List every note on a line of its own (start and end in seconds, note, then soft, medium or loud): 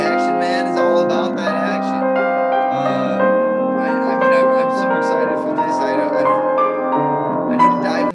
0.00 1.13 G#1 medium
0.00 0.80 G#2 soft
0.00 0.09 C4 soft
0.00 1.18 F4 soft
0.00 0.27 G#4 medium
0.00 1.19 D#5 medium
0.00 0.06 F5 medium
0.06 0.38 C4 medium
0.06 0.79 F5 medium
0.27 0.56 G#4 medium
0.45 0.74 C4 soft
0.64 0.92 F3 soft
0.77 1.09 G#2 soft
0.77 1.14 C5 medium
0.99 1.17 F3 soft
1.12 3.18 C2 medium
1.34 1.61 G2 soft
1.47 1.78 C4 soft
1.47 2.18 D#5 medium
1.67 1.95 G4 soft
1.84 2.12 C4 medium
2.02 2.30 C5 medium
2.16 2.47 G4 medium
2.16 2.53 F5 loud
2.37 2.65 C5 medium
2.52 2.83 G4 medium
2.52 2.88 G5 loud
2.72 3.00 C4 soft
2.85 3.17 G3 medium
2.85 3.22 D#5 medium
3.06 3.23 G2 soft
3.19 5.23 D#1 medium
3.19 5.24 D#2 medium
3.19 3.89 C5 medium
3.40 3.67 D#3 soft
3.57 3.84 C4 medium
3.75 4.01 G4 medium
3.88 4.18 C4 medium
3.88 4.23 A#4 medium
4.07 4.35 G4 medium
4.21 4.52 C4 medium
4.21 4.92 C5 loud
4.42 4.70 G4 medium
4.60 4.87 C4 medium
4.77 5.04 G3 medium
4.90 5.21 D#3 medium
4.90 5.26 A#4 medium
5.10 5.28 G3 medium
5.21 7.22 F2 medium
5.26 7.24 F1 medium
5.45 5.72 C3 medium
5.58 5.89 C4 medium
5.58 6.27 A#5 medium
5.79 6.06 G#4 medium
5.95 6.22 D4 medium
6.12 6.39 C5 medium
6.25 6.55 G#5 medium
6.25 6.60 C6 medium
6.46 6.72 C5 medium
6.58 6.88 G#4 medium
6.58 6.93 D6 loud
6.78 7.05 C4 medium
6.92 7.23 D3 medium
6.92 7.28 A#5 medium
7.12 7.29 C3 medium
7.26 8.11 F1 medium
7.26 8.11 F2 medium
7.46 7.74 B2 medium
7.59 7.91 D4 medium
7.59 8.11 B5 loud
7.80 8.07 G4 medium
7.97 8.11 D4 medium